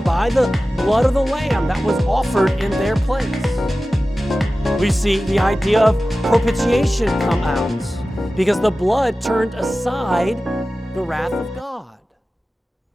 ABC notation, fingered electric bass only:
X:1
M:4/4
L:1/16
Q:"Swing 16ths" 1/4=124
K:B
V:1 name="Fingered electric bass" clef=bass
B,,, z B,,,4- B,,, F,,, z3 F,,,3 D,, z | B,,, z B,,,4- B,,, F,,, z2 B,,,4 F,,, z | C,, z C,,4- C,, G,,, z3 G,,,3 A,,, z | A,,, z A,,,4- A,,, ^E,,, z2 A,,,3 E,,, ^E,, A,, |
B,,,16 | B,,,16 |]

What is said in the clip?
by the blood of the Lamb that was offered in their place. We see the idea of propitiation come out because the blood turned aside the wrath of God.